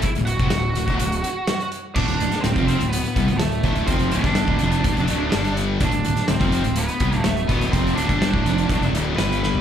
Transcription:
<<
  \new Staff \with { instrumentName = "Lead electric guitar" } { \time 4/4 \key g \major \tempo 4 = 125 <e' e''>8 <fis' fis''>2. r8 | <d' d''>4 <c' c''>8 <c' c''>8 <b b'>4 <a a'>4 | <c' c''>8 <d' d''>2. r8 | <d' d''>4 <c' c''>4 <b b'>4 <a a'>8 <b b'>8 |
<c' c''>8 <d' d''>2 r8 b'4 | }
  \new Staff \with { instrumentName = "Distorted electric guitar" } { \clef bass \time 4/4 \key g \major r16 <d, a,>8 <f, c>16 <d, a,>8 <d, a,>16 <d, a,>16 <d, a,>8 r4. | <d, a,>16 <d, a,>16 <d, a,>16 r16 <d, a,>16 <f, c f>8 <d, a,>8 r16 <c g>16 <d, a,>16 <d, a,>8 <d, a, d>8 | <f, c f>8 <d, a,>16 <g, d g>8 <d, a,>16 <f, c f>8 <d, a,>16 <f, c>16 <d, a, d>8 <g, d g>4 | <d, a,>16 <d, a,>16 <d, a,>16 r16 <d, a,>16 <f, c f>8 <d, a,>8 r16 <c g>16 <d, a,>16 <d, a,>8 <d, a, d>8 |
<f, c f>8 <d, a,>16 <g, d g>8 <d, a,>16 <f, c f>8 <d, a,>16 <f, c>16 <d, a, d>8 <g, d g>4 | }
  \new Staff \with { instrumentName = "Overdriven electric guitar" } { \clef bass \time 4/4 \key g \major r16 <d, a,>8 <f, c>16 <d, a,>8 <d, a,>16 <d, a,>16 <d, a,>8 r4. | <d, a,>16 <d, a,>16 <d, a,>16 r16 <d, a,>16 <f, c f>8 <d, a,>8 r16 <c g>16 <d, a,>16 <d, a,>8 <d, a, d>8 | <f, c f>8 <d, a,>16 <g, d g>8 <d, a,>16 <f, c f>8 <d, a,>16 <f, c>16 <d, a, d>8 <g, d g>4 | <d, a,>16 <d, a,>16 <d, a,>16 r16 <d, a,>16 <f, c f>8 <d, a,>8 r16 <c g>16 <d, a,>16 <d, a,>8 <d, a, d>8 |
<f, c f>8 <d, a,>16 <g, d g>8 <d, a,>16 <f, c f>8 <d, a,>16 <f, c>16 <d, a, d>8 <g, d g>4 | }
  \new Staff \with { instrumentName = "Overdriven electric guitar" } { \clef bass \time 4/4 \key g \major r1 | <d, a,>16 <d, a,>16 <d, a,>16 r16 <d, a,>16 <f, c f>8 <d, a,>8 r16 <c g>16 <d, a,>16 <d, a,>8 <d, a, d>8 | <f, c f>8 <d, a,>16 <g, d g>8 <d, a,>16 <f, c f>8 <d, a,>16 <f, c>16 <d, a, d>8 <g, d g>4 | <d, a,>16 <d, a,>16 <d, a,>16 r16 <d, a,>16 <f, c f>8 <d, a,>8 r16 <c g>16 <d, a,>16 <d, a,>8 <d, a, d>8 |
<f, c f>8 <d, a,>16 <g, d g>8 <d, a,>16 <f, c f>8 <d, a,>16 <f, c>16 <d, a, d>8 <g, d g>4 | }
  \new Staff \with { instrumentName = "Fingered electric bass" } { \clef bass \time 4/4 \key g \major r16 d,,8 f,,16 d,,8 d,,16 d,,16 d,,8 r4. | d,,16 d,,16 d,,16 r16 d,,16 f,,8 d,,8 r16 c,16 d,,16 d,,8 d,,8 | f,,8 d,,16 g,,8 d,,16 f,,8 d,,16 f,,16 d,,8 g,,4 | d,,16 d,,16 d,,16 r16 d,,16 f,,8 d,,8 r16 c,16 d,,16 d,,8 d,,8 |
f,,8 d,,16 g,,8 d,,16 f,,8 d,,16 f,,16 d,,8 g,,4 | }
  \new DrumStaff \with { instrumentName = "Drums" } \drummode { \time 4/4 <hh bd>16 hh16 hh16 <hh bd>16 <hh sn>8 hh16 <hh bd>16 hh16 hh16 hh8 <hh sn>16 hh16 hh8 | <cymc bd>16 hh16 hh16 <hh sn>16 <hh sn>16 <hh bd>16 hh16 hh16 hh16 hh16 <hh bd>16 hh16 <hh sn>16 hh16 <hh bd>16 hh16 | <hh bd>16 hh16 hh16 <hh bd sn>16 <hh sn>16 bd16 hh16 hh16 <hh bd>16 hh16 hh8 <hh sn>16 hh16 hh8 | <hh bd>16 hh16 hh16 <hh sn>16 <hh sn>16 <hh bd>16 hh16 hh16 hh16 hh16 <hh bd>16 hh16 <hh sn>16 hh16 <hh bd>16 hh16 |
<hh bd>16 hh16 hh16 <hh bd>16 <hh sn>16 bd16 hh16 hh16 <hh bd>16 hh16 hh8 <hh sn>16 hh16 sn16 tomfh16 | }
>>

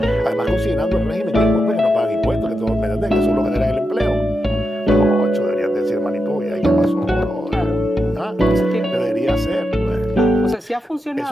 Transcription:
<<
  \new Staff \with { instrumentName = "Lead electric guitar" } { \time 4/4 \key e \mixolydian \tempo 4 = 68 b'8 cis''4 d''8 e''4. e''8~ | e''8 d''8 cis''8 b'2 r8 | fis'8 a'4 b'8 cis''8 cis''8 a'8 g'8 | }
  \new Staff \with { instrumentName = "FM electric piano" } { \time 4/4 \key e \mixolydian <a e' gis' cis''>4. <a e' gis' e''>2 <gis d' fis' e''>8~ | <gis d' fis' e''>4. <gis d' fis' cis''>2 <fis d' e' cis''>8~ | <fis d' e' cis''>4. <fis d' e' cis''>2 <g b a' fis''>8 | }
  \new Staff \with { instrumentName = "Fretless electric bass" } { \clef bass \time 4/4 \key e \mixolydian a,,8 a,,8 a,,8 a,,8 r8 a,,8 a,,4 | a,,8 a,,8 a,,8 a,,8 r4. e,8 | a,,8 a,,8 a,,8 a,,8 r8 a,,8 a,,4 | }
>>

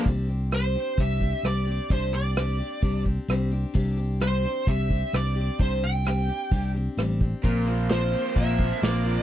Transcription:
<<
  \new Staff \with { instrumentName = "Lead electric guitar" } { \time 4/4 \key c \mixolydian \tempo 4 = 130 r4 c''4 e''4 d''4 | c''8 d''2 r4. | r4 c''4 e''4 d''4 | c''8 g''2 r4. |
r4 c''4 e''4 d''4 | }
  \new Staff \with { instrumentName = "Tonewheel organ" } { \time 4/4 \key c \mixolydian r1 | r1 | r1 | r1 |
<f' bes' c'' c'''>1 | }
  \new Staff \with { instrumentName = "Steel-string acoustic guitar" } { \time 4/4 \key c \mixolydian <c g c' d' g'>8 <c' d' g'>8 <g c' d' g'>8 <c' d' g'>8 <c g c' d' g'>8 <c' d' g'>8 <g c' d' g'>8 <c' d' g'>8 | <c g c' d' g'>8 <c' d' g'>8 <g c' d' g'>8 <c' d' g'>8 <c g c' d' g'>8 <c' d' g'>8 <g c' d' g'>8 <c' d' g'>8 | <c g c' d' g'>8 <c' d' g'>8 <g c' d' g'>8 <c' d' g'>8 <c g c' d' g'>8 <c' d' g'>8 <g c' d' g'>8 <c' d' g'>8 | <c g c' d' g'>8 <c' d' g'>8 <g c' d' g'>8 <c' d' g'>8 <c g c' d' g'>8 <c' d' g'>8 <g c' d' g'>8 <c' d' g'>8 |
<bes c' f' bes'>8 <f' bes'>8 <bes c' f' bes'>8 <c' f' bes'>8 <bes c' f' bes'>8 <c' f' bes'>8 <bes c' f' bes'>8 <c' f' bes'>8 | }
  \new Staff \with { instrumentName = "Overdriven electric guitar" } { \clef bass \time 4/4 \key c \mixolydian r1 | r1 | r1 | r1 |
bes,8 f8 f8 c'8 bes8 f8 bes8 f8 | }
  \new Staff \with { instrumentName = "Fingered electric bass" } { \clef bass \time 4/4 \key c \mixolydian c,2 c,4 c,4 | c,2 c,4 c,4 | c,2 c,4 c,4 | c,2 c,4 a,,4 |
bes,,2 bes,,4 bes,,4 | }
  \new DrumStaff \with { instrumentName = "Drums" } \drummode { \time 4/4 <hho bd>4 <hho ss>4 <hho bd>8 bd8 <hho ss>4 | <hho bd>4 <hho ss>4 <hho bd>8 bd8 <hho ss>4 | <hho bd>4 <hho ss>4 <hho bd>8 bd8 <hho ss>4 | <hho bd>4 <hho ss>4 <hho bd>4 <hho ss>8 bd8 |
<hho bd>4 <hho sn>4 <hho bd>8 bd8 <hho sn>4 | }
>>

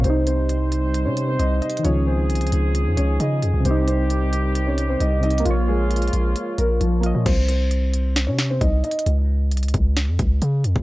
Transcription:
<<
  \new Staff \with { instrumentName = "Grand piano" } { \time 4/4 \key c \phrygian \tempo 4 = 133 <c' c''>8 <c' c''>4.~ <c' c''>16 <des' des''>8 <c' c''>16 <ees' ees''>8 <ees' ees''>8 | <des' des''>8 <c' c''>2 <des' des''>8 <ees' ees''>8 r8 | <c' c''>8 <c' c''>4.~ <c' c''>16 <des' des''>8 <c' c''>16 <ees' ees''>8 <ees' ees''>8 | <bes bes'>8 <aes aes'>2 <bes bes'>8 <f f'>4 |
<c' c''>8 <c' c''>4.~ <c' c''>16 <des' des''>8 <c' c''>16 <ees' ees''>8 <ees' ees''>8 | r1 | }
  \new Staff \with { instrumentName = "Brass ensemble" } { \time 4/4 \key c \phrygian <g c' ees' c''>1 | <des f ees' aes'>1 | <ees g c' g'>1 | <des f bes f'>1 |
r1 | r1 | }
  \new Staff \with { instrumentName = "Synth keys" } { \clef bass \time 4/4 \key c \phrygian <c g ees'>1 | <des ees f>1 | <c g ees'>2.~ <c g ees'>8 <c g ees'>8 | <bes f' des''>2.~ <bes f' des''>8 <bes f' ees''>8 |
r1 | r1 | }
  \new Staff \with { instrumentName = "808-style bass" } { \clef bass \time 4/4 \key c \phrygian c,2~ c,16 c8. c,8 r8 | des,4 c,16 des,16 des,8. f,16 des,8 des8 f,16 des,16 | c,2. c,4 | bes,,4. bes,,8 r8 bes,,8 bes,,8. bes,16 |
c,2~ c,16 c8. c,8 r8 | des,4 c,16 des,16 des,8. f,16 des,8 des8 f,16 des,16 | }
  \new DrumStaff \with { instrumentName = "Drums" } \drummode { \time 4/4 hh8 hh8 hh8 hh8 hh8 hh8 \tuplet 3/2 { hh16 r16 r16 hh16 hh16 hh16 } | hh4 hh32 hh32 hh32 hh32 hh8 hh8 hh8 hh8 hh8 | hh8 hh8 hh8 hh8 hh8 hh8 \tuplet 3/2 { hh16 r16 r16 hh16 hh16 hh16 } | hh4 hh32 hh32 hh32 hh32 hh8 hh8 hh8 hh8 hh8 |
<cymc hh bd>8 hh8 hh8 hh8 <hh sn>8 <hh sn>8 \tuplet 3/2 { <hh bd>16 r16 r16 hh16 hh16 hh16 } | hh4 hh32 hh32 hh32 hh32 <hh bd>8 <hh sn>8 <hh bd>8 hh8 hh16 bd16 | }
>>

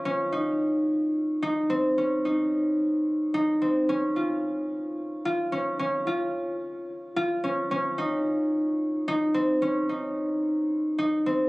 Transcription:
\new Staff \with { instrumentName = "Harp" } { \time 7/8 \key des \major \tempo 4 = 110 des'8 ees'4 r4 ees'8 c'8 | des'8 ees'4 r4 ees'8 c'8 | des'8 f'4 r4 f'8 des'8 | des'8 f'4 r4 f'8 des'8 |
des'8 ees'4 r4 ees'8 c'8 | des'8 ees'4 r4 ees'8 c'8 | }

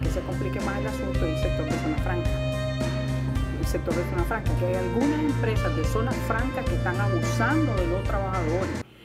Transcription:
<<
  \new Staff \with { instrumentName = "Violin" } { \time 4/4 \key c \minor \tempo 4 = 109 c''2 ees''4 f''8 ees''8~ | ees''2~ ees''8 r4. | bes'2 d''8 c''4 c''8 | d''2.~ d''8 r8 | }
  \new Staff \with { instrumentName = "Clean electric guitar" } { \time 4/4 \key c \minor c8 c'4 c'8 g'8 c'4 c'8 | c8 c'4 c'8 g'8 c'8 d'8 c'8 | bes,8 c'8 d'8 c'8 bes'8 c'8 d'8 c'8 | bes,8 c'8 d'8 c'8 bes'8 c'8 d'8 c'8 | }
  \new Staff \with { instrumentName = "Fingered electric bass" } { \clef bass \time 4/4 \key c \minor c,8 c,8 c,8 c,8 c,8 c,8 c,8 bes,,8 | c,8 c,8 c,8 c,8 c,8 c,8 c,8 aes,,8 | bes,,8 bes,,8 bes,,8 bes,,8 bes,,8 bes,,8 bes,,8 r8 | bes,,8 bes,,8 bes,,8 bes,,8 r8 bes,,8 bes,,8 f,,8 | }
  \new DrumStaff \with { instrumentName = "Drums" } \drummode { \time 4/4 <hh bd>8 hh8 <hh sn>8 hh8 <hh bd>8 <hh bd>8 <hh sn>8 <hh bd>8 | <hh bd>8 hh8 <hh sn>8 hh8 <hh bd>8 <hh bd>8 <hh sn>8 <hh bd>8 | <hh bd>8 hh8 <hh sn>8 hh8 <hh bd>8 <hh bd>8 <hh sn>8 <hh bd>8 | <hh bd>8 hh8 <hh sn>8 hh8 <hh bd>8 <hh bd>8 sn16 sn16 sn16 sn16 | }
>>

